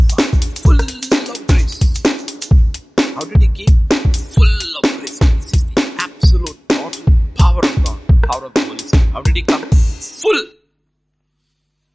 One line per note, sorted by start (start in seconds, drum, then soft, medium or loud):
0.09 closed hi-hat medium
0.09 shaker medium
0.18 snare loud
0.18 shaker medium
0.33 kick medium
0.33 shaker soft
0.42 open hi-hat medium
0.56 closed hi-hat medium
0.56 shaker medium
0.65 kick loud
0.65 shaker medium
0.79 cross-stick soft
0.79 closed hi-hat soft
0.79 shaker soft
0.88 open hi-hat loud
1.03 closed hi-hat medium
1.03 shaker medium
1.11 snare loud
1.11 shaker medium
1.26 closed hi-hat soft
1.26 shaker soft
1.35 open hi-hat medium
1.49 kick loud
1.49 snare medium
1.49 closed hi-hat medium
1.49 shaker medium
1.58 shaker medium
1.72 closed hi-hat soft
1.72 shaker soft
1.81 kick medium
1.81 open hi-hat loud
1.95 closed hi-hat medium
1.95 shaker medium
2.05 snare loud
2.05 shaker medium
2.18 shaker soft
2.28 open hi-hat medium
2.42 closed hi-hat medium
2.42 shaker medium
2.51 kick loud
2.74 open hi-hat loud
2.98 snare loud
3.21 open hi-hat medium
3.35 kick loud
3.67 kick loud
3.67 open hi-hat medium
3.91 snare loud
4.05 kick medium
4.14 open hi-hat medium
4.37 kick loud
4.60 open hi-hat loud
4.84 snare loud
5.07 open hi-hat medium
5.21 kick loud
5.21 snare medium
5.53 kick medium
5.53 open hi-hat loud
5.77 snare loud
6.00 open hi-hat medium
6.23 kick loud
6.47 open hi-hat loud
6.70 snare loud
6.93 open hi-hat medium
7.07 kick loud
7.39 kick loud
7.39 open hi-hat loud
7.63 snare loud
7.77 kick medium
7.86 open hi-hat medium
8.09 kick loud
8.23 cross-stick soft
8.33 open hi-hat loud
8.56 snare loud
8.79 open hi-hat medium
8.93 kick loud
8.93 snare medium
9.25 kick medium
9.25 cross-stick soft
9.25 open hi-hat loud
9.48 snare loud
9.63 cross-stick soft
9.72 kick loud
9.72 crash medium